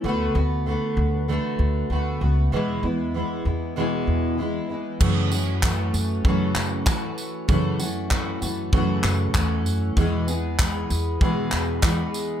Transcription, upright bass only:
\new Staff \with { instrumentName = "Upright bass" } { \clef bass \time 4/4 \key fis \minor \tempo 4 = 97 d,8 d,8. r16 d,8. r16 d,8 d,8 cis,8 | e,8 e,8. r16 e,8. r16 e,4 r8 | fis,4. fis,8 fis8 fis,4 r8 | fis,4. fis,8 fis8 fis,8 e,8 fis,8 |
e,4. e,8 e8 e,4 r8 | }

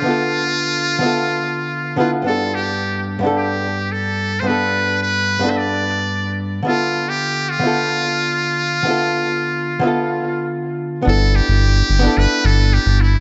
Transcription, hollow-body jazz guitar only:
\new Staff \with { instrumentName = "Hollow-body jazz guitar" } { \time 4/4 \key g \mixolydian \tempo 4 = 109 <d b f' a' e''>4.~ <d b f' a' e''>16 <d b f' a' e''>4.~ <d b f' a' e''>16 <d b e' f' b'>8 | <g, b d' e' a'>4.~ <g, b d' e' a'>16 <g, b d' e' a'>2~ <g, b d' e' a'>16 | <g, b d' e' a'>4.~ <g, b d' e' a'>16 <g, b d' e' a'>2~ <g, b d' e' a'>16 | <d b f' a' e''>4.~ <d b f' a' e''>16 <d b f' a' e''>2~ <d b f' a' e''>16 |
<d b f' a' e''>4.~ <d b f' a' e''>16 <d b f' a' e''>2~ <d b f' a' e''>16 | <b d' e' a'>4.~ <b d' e' a'>16 <b d' e' a'>2~ <b d' e' a'>16 | }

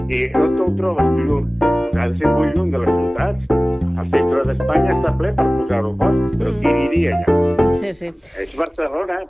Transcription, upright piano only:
\new Staff \with { instrumentName = "Upright piano" } { \time 4/4 \key f \major \tempo 4 = 191 << { r1 | r1 | r1 | r2 r8 c''8 f''8 a''8 |
r1 | r2 r8 f''8 d''4 | r1 | } \\ { r4 <c' e' g'>8 r4. <c' e' g'>8 r8 | r4 <d' f' bes'>8 r4. <d' f' bes'>8 r8 | r4 <c' f' a'>8 r4. <c' f' a'>8 r8 | r4 <c' f' a'>8 r4. <c' f' g'>8 r8 |
r4 <c' e' g'>8 r4. <c' e' g'>8 r8 | r4 <d' f' bes'>8 r4. <d' f' a'>8 r8 | <c' f' a'>8 r2. r8 | } >> }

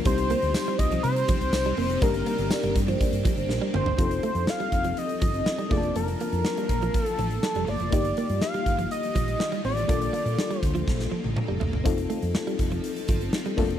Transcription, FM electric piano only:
\new Staff \with { instrumentName = "FM electric piano" } { \time 4/4 \key bes \major \tempo 4 = 122 <g c' ees' g' c''>1 | <g bes d' g' bes'>1 | <c' ees' f' a'>2.~ <c' ees' f' a'>8 <bes d' f' aes' a''>8~ | <bes d' f' aes' a''>2.~ <bes d' f' aes' a''>8 r8 |
<bes ees' g'>1 | <bes d' f' a'>1 | <c' ees' f' a'>2.~ <c' ees' f' a'>8 <bes d' f' a'>8 | }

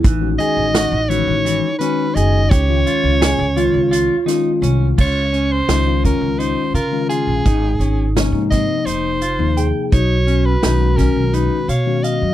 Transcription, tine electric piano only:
\new Staff \with { instrumentName = "Tine electric piano" } { \time 7/8 \key des \major \tempo 4 = 85 r16 <ees aes cis' ges'>4 r16 <ees aes cis' ges'>8. r16 <ees aes cis' ges'>4 | r16 <ees aes des' f'>4 r16 <ees aes des' f'>8. r16 <ees aes des' f'>4 | r4 <ees aes des' f'>16 <ees aes des' f'>4~ <ees aes des' f'>16 r16 <ees aes des' f'>8. | r4 <c f bes ees'>16 <c f bes ees'>4~ <c f bes ees'>16 r16 <c f bes ees'>8. |
r4 <ees aes des' ges'>16 <ees aes des' ges'>4~ <ees aes des' ges'>16 r16 <ees aes des' ges'>8. | }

